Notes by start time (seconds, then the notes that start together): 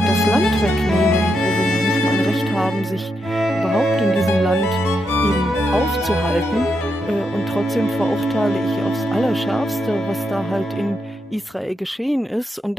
Already playing: F#2 A3
0.00 G#4 G#5
0.43 D2 A4 A5
0.54 G#4 G#5
0.65 F#4 F#5
0.89 E2 G#3 E4 E5
1.12 G#4 G#5
1.36 A2 C#4 A4 A5
3.24 A2 E4 E5
3.49 C#4
3.70 A2 E4 C#5 E5
3.94 C#4
4.15 F#2 A3 C#5 A5
4.27 G#5
4.40 C#4
4.51 A5
4.62 F#2 A3 A4 B5
4.85 C#4 C#6
5.07 D2 D4 B4 D6
5.32 B3 B5
5.54 D2 D4 A5
5.67 G#5
5.79 B3 F#5
6.02 E2 E4 G#5
6.29 D4
6.42 F#5
6.54 E2 E4 G#4 E5
6.80 D4 D5
7.06 A2 C#4 E4 A4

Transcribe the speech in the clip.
das Land wegnehmen, wo sie noch nicht mal ein Recht haben, sich überhaupt in diesem Land eben aufzuhalten. Äh, und trotzdem verurteile ich aufs Allerschärfste, was da halt in Israel geschehen ist. Und